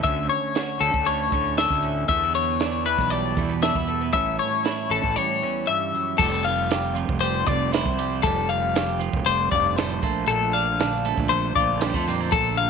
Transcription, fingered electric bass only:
0.04 D2
0.80 D2
0.94 D2
1.32 D2
1.70 D2
2.09 E2
2.98 B1
3.37 E2
3.75 E2
4.14 A1
4.90 A1
5.04 A1
6.19 F1
7.09 F1
7.47 F1
7.85 C2
8.24 F1
9.13 F1
9.25 F1
9.52 F1
10.03 A#1
10.28 A#1
11.17 A#1
11.56 A#1
11.94 F2
12.32 A#1

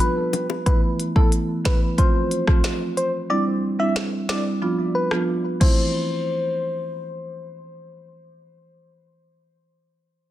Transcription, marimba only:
0.66 E3 A3 B3 E4
1.16 E3 A3 B3 E4
1.65 E3 A3 B3 E4
1.98 F3 A3 C4 F4
2.48 F3 A3 C4 F4
3.30 G3 C4 D4 E4
3.79 G3 C4 D4 E4
4.29 G3 C4 D4 E4
4.62 F3 B3 D4 F4
5.11 F3 B3 D4 F4
5.60 E3 A3 C4 E4

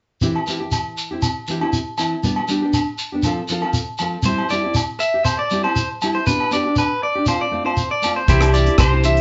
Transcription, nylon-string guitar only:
0.21 E3 C4 E4 G4
0.47 E3 C4 E4 G4
0.60 G4, muted nylon-string guitar stroke
1.11 C4 E4 G4
1.48 E3 C4 E4 G4
1.61 C4 E4 G4
1.98 E3 C4 E4
2.23 G3 B3 D4 G4
2.48 G3 B3 D4 G4
2.62 B3 D4 G4
3.12 B3 D4 G4
3.24 F3 C4 F4 A4
3.49 F3 C4 F4 A4
3.63 C4 F4 A4
4.00 F3 C4 F4 A4
4.24 G3 C4 E4 G4
4.50 G3 C4 E4 G4
4.64 C4 E4 G4
5.14 G4, muted nylon-string guitar stroke
5.51 G3 C4 E4 G4
5.63 C4 E4 G4
6.02 G3 C4 E4 G4
6.27 B3 D4 G4
6.51 B3 D4 G4
6.65 D4 G4
7.15 D4 G4
7.27 C4 F4, muted nylon-string guitar stroke
7.51 A3 C4 F4
7.65 C4 F4
8.02 A3 C4 F4
8.28 E3 C4 E4 G4
8.53 E3 C4 E4 G4
8.68 C4 E4
8.92 C4 E4 G4
9.04 E3 C4 E4 G4

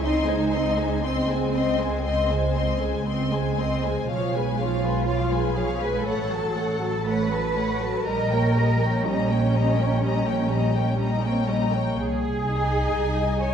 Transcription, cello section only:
0.05 D#4
1.05 C4
4.59 F4
5.57 G#4
5.82 B4
6.06 A4
7.07 B4
8.06 A#4
9.05 C#4
11.13 D#4
11.21 C#4
11.29 C4
11.39 C#4
11.98 G#4
13.42 C#5

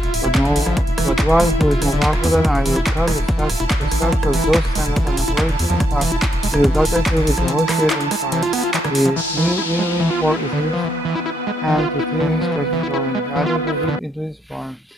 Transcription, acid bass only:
0.03 F4
0.24 E4
0.45 D3
0.66 F3
0.77 E3
0.98 E3
1.08 E4
1.19 E4
1.40 G#3
1.61 F4
1.71 F4
1.82 E3
1.92 D3
2.13 F4
2.24 E3
2.34 E3
2.45 E3
2.66 E3
2.76 E4
2.87 E4
3.08 G#3
3.29 E3
3.39 F4
3.60 E4
3.81 D3
4.02 F3
4.12 E3
4.33 E3
4.44 E4
4.54 E4
4.75 G#3
4.96 E3
5.07 F4
5.28 E4
5.49 D3
5.70 F3
5.80 E3
6.01 E3
6.12 E4
6.22 E4
6.43 G#3
6.64 E3
6.75 F4
6.96 E4
7.17 D3
7.38 F3
7.48 E3
7.69 E3
7.80 E4
7.90 E4
8.11 G#3
8.32 E3
8.43 F4
8.53 B3
8.64 F4
8.74 E3
8.85 D3
9.06 F3
9.16 E3
9.37 E3
9.47 E4
9.58 E4
9.79 G#3
10.00 E3
10.10 F4
10.31 E4
10.52 D3
10.73 F3
10.84 E3
11.05 E3
11.15 E4
11.26 E4
11.47 G#3
11.68 E3
11.78 F4
11.99 E4
12.20 D3
12.41 F3
12.52 E3
12.73 E3
12.83 E4
12.94 E4
13.15 G#3
13.36 E3
13.46 F4
13.67 E4
13.88 D3

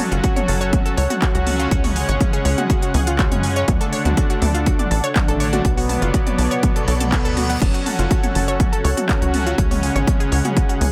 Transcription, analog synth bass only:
0.12 F#1
0.48 F#1
0.97 C#2
1.35 C#2
1.71 C#2
2.09 G#1
2.45 C#2
2.94 C#2
3.32 F#2
3.68 D2
4.05 D2
4.42 D2
4.91 A1
5.28 A1
5.65 B1
6.02 F#1
6.38 B1
6.88 B1
7.25 D2
7.62 F#1
7.99 F#1
8.35 F#1
8.84 C#2
9.22 C#2
9.58 C#2
9.95 G#1
10.32 C#2
10.81 C#2

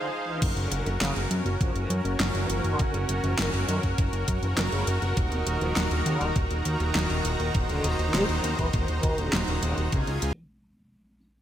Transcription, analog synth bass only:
0.42 F#1
0.56 F#1
0.71 F#1
0.86 F#1
1.01 F#1
1.16 F#1
1.31 F#2
1.45 F#1
1.61 F#1
1.75 F#1
1.90 F#2
2.05 F#1
2.20 F#1
2.34 F#1
2.49 F#1
2.64 F#1
2.79 F#1
2.94 F#1
3.09 F#1
3.24 F#1
3.39 F#1
3.53 F#1
3.68 F#2
3.83 F#1
3.98 F#1
4.13 F#1
4.28 F#2
4.43 F#1
4.58 F#1
4.72 F#1
4.87 F#1
5.02 F#1
5.17 D#1
5.32 D#1
5.46 D#1
5.61 D#1
5.76 D#1
5.91 D#1
6.06 D#2
6.21 D#1
6.36 D#1
6.50 D#1
6.66 D#2
6.80 D#1
6.95 D#1
7.10 D#1
7.25 D#1
7.40 D#1
7.55 D#1
7.69 D#1
7.84 D#1
7.99 D#1
8.14 D#1
8.29 D#1
8.44 D#2
8.59 D#1
8.74 D#1
8.89 D#1
9.03 D#2
9.18 D#1
9.33 D#1
9.48 D#1
9.63 D#1
9.78 D#1
9.92 C#2
10.07 C#2
10.22 C#2

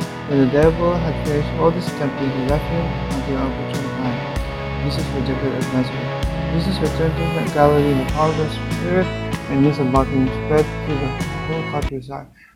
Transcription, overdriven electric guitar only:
Already playing: E3 G#3 B3 E4
0.31 E3 G#3 B3 E4
0.63 B2 F#3 B3 D4
2.17 B2 F#3 B3 D4
2.49 B2 F#3 B3 D4
4.04 B2 F#3 B3 D4
4.35 C#3 E3 G#3 C#4
5.90 C#3 E3 G#3 C#4
6.22 C#3 E3 G#3 C#4
7.77 C#3 E3 G#3 C#4

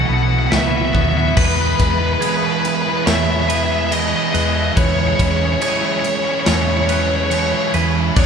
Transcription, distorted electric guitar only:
0.05 B2 E3
0.12 B2 E3
0.20 B2 E3
0.28 B2 E3
0.37 B2 E3
0.43 B2 E3
0.51 B2 E3
0.58 B2 E3
0.66 B2 E3
0.74 B2 E3
0.81 B2 E3
0.90 B2 E3
0.97 B2 E3
1.05 B2 E3
1.13 B2 E3
1.20 B2 E3
1.27 B2 E3
1.36 E3 G#3 B3 E4
1.78 E3 G#3 B3 E4
1.99 G#3 B3 E4
2.21 E3 G#3 B3 E4
2.63 E3 G#3 B3 E4
2.84 G#3 B3 E4
3.27 G#3 B3 E4
3.48 E3 G#3 B3 E4
3.69 G#3 B3 E4
3.90 E3 G#3 B3 E4
4.12 G#3 B3 E4
4.32 E3 G#3 B3 E4
4.75 E3 G#3 C#4 E4
5.18 E3 G#3 C#4 E4
5.39 G#3 C#4 E4
5.60 E3 G#3 C#4 E4
6.03 E3 G#3 C#4 E4
6.24 G#3 C#4 E4
6.67 G#3 C#4 E4
6.88 E3 G#3 C#4 E4
7.09 G#3 C#4 E4
7.30 E3 G#3 C#4 E4
7.52 G#3 C#4 E4
7.73 E3 G#3 C#4 E4
8.16 B2 F#3 B3 D4

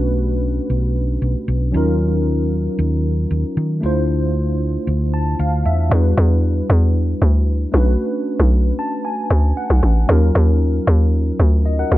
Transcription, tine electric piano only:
Already playing: A3 C#4 D4 F#4 B4
1.72 F#3 C#4 D#4 F4
1.77 A#4
3.81 A3 D4 E4 F4
3.86 C5
5.14 A5
5.40 F5
5.66 E5
5.89 G3 D4 E4 F#4
5.95 B4
7.72 A3 C#4 D4 F#4
7.77 B4
8.79 A5
9.05 G#5
9.57 F#5
10.07 F#3 C#4 D#4
10.11 F4 A#4
11.66 F#4 D#5
11.79 A#4 F#5
11.92 G#4 F5

